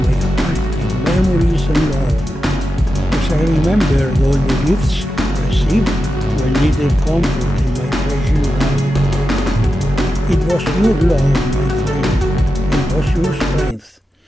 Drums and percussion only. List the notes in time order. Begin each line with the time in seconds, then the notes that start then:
0.04 kick, closed hi-hat
0.13 cross-stick, snare, shaker
0.21 snare, closed hi-hat, shaker
0.38 snare, closed hi-hat
0.47 shaker
0.55 closed hi-hat, shaker
0.64 closed hi-hat
0.73 cross-stick, closed hi-hat
0.81 snare, shaker
0.90 closed hi-hat, shaker
1.07 snare, closed hi-hat
1.15 kick, snare
1.24 kick, closed hi-hat, open hi-hat, shaker
1.41 kick, closed hi-hat
1.50 cross-stick, shaker
1.58 closed hi-hat, shaker
1.75 snare, closed hi-hat, open hi-hat
1.84 snare, shaker
1.93 closed hi-hat, shaker
2.01 closed hi-hat
2.10 kick, closed hi-hat
2.18 snare, shaker
2.27 closed hi-hat, shaker
2.35 cross-stick
2.44 snare, closed hi-hat
2.53 snare
2.61 closed hi-hat, open hi-hat, shaker
2.78 kick, closed hi-hat
2.87 cross-stick, snare, shaker
2.95 snare, closed hi-hat, shaker
3.13 snare, closed hi-hat
3.21 shaker
3.30 closed hi-hat, shaker
3.38 closed hi-hat
3.47 cross-stick, closed hi-hat
3.55 snare, shaker
3.64 closed hi-hat, shaker
3.81 snare, closed hi-hat
3.90 kick, snare
3.98 kick, closed hi-hat, open hi-hat, shaker
4.15 kick, closed hi-hat
4.24 cross-stick, shaker
4.33 closed hi-hat, shaker
4.50 snare, closed hi-hat, open hi-hat
4.58 snare, shaker
4.67 closed hi-hat, shaker
4.75 closed hi-hat
4.84 kick, closed hi-hat
4.93 snare, shaker
5.01 closed hi-hat, shaker
5.10 cross-stick
5.18 snare, closed hi-hat
5.27 snare
5.35 closed hi-hat, open hi-hat, shaker
5.53 kick, closed hi-hat
5.61 cross-stick, snare, shaker
5.70 snare, closed hi-hat, shaker
5.87 snare, closed hi-hat
5.96 shaker
6.04 closed hi-hat, shaker
6.13 closed hi-hat
6.21 cross-stick, closed hi-hat
6.30 snare, shaker
6.38 closed hi-hat, shaker
6.55 snare, closed hi-hat
6.64 kick, snare
6.73 kick, closed hi-hat, open hi-hat, shaker
6.90 kick, closed hi-hat
6.98 cross-stick, shaker
7.07 closed hi-hat, shaker
7.24 snare, closed hi-hat, open hi-hat
7.33 snare, shaker
7.41 closed hi-hat, shaker
7.50 closed hi-hat
7.58 kick, closed hi-hat
7.67 snare, shaker
7.75 closed hi-hat, shaker
7.84 cross-stick
7.93 snare, closed hi-hat
8.01 snare
8.10 closed hi-hat, open hi-hat, shaker
8.27 kick, closed hi-hat
8.35 cross-stick, snare, shaker
8.44 snare, closed hi-hat, shaker
8.61 snare, closed hi-hat
8.70 shaker
8.78 closed hi-hat, shaker
8.87 closed hi-hat
8.95 cross-stick, snare, closed hi-hat, open hi-hat
9.04 snare, shaker
9.13 snare, closed hi-hat, open hi-hat, shaker
9.21 snare
9.30 snare, closed hi-hat
9.38 snare, closed hi-hat, shaker
9.47 snare, open hi-hat, shaker
9.55 closed hi-hat, mid tom
9.64 kick, closed hi-hat
9.73 cross-stick, shaker
9.81 closed hi-hat, shaker
9.98 snare, closed hi-hat, open hi-hat
10.07 snare, shaker
10.15 closed hi-hat, shaker
10.24 closed hi-hat
10.33 kick, closed hi-hat
10.41 snare, shaker
10.50 closed hi-hat, shaker
10.58 cross-stick
10.67 snare, closed hi-hat
10.75 snare
10.84 closed hi-hat, open hi-hat, shaker
11.01 kick, closed hi-hat
11.10 cross-stick, snare, shaker
11.18 snare, closed hi-hat, shaker
11.35 snare, closed hi-hat
11.44 shaker
11.53 closed hi-hat, shaker
11.61 closed hi-hat
11.70 cross-stick, closed hi-hat
11.78 snare, shaker
11.87 closed hi-hat, shaker
12.04 snare, closed hi-hat
12.13 kick, snare
12.21 kick, closed hi-hat, open hi-hat, shaker
12.38 kick, closed hi-hat
12.47 cross-stick, shaker
12.55 closed hi-hat, shaker
12.73 snare, closed hi-hat, open hi-hat
12.81 snare, shaker
12.90 closed hi-hat, shaker
12.98 closed hi-hat
13.07 kick, closed hi-hat
13.15 snare, shaker
13.24 closed hi-hat, shaker
13.33 cross-stick
13.41 snare, closed hi-hat
13.50 snare
13.58 closed hi-hat, open hi-hat, shaker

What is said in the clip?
my heart with memories and love. As I remembered all the gifts received when needed comfort in my fragile life. It was your love, my friend, and was your strength,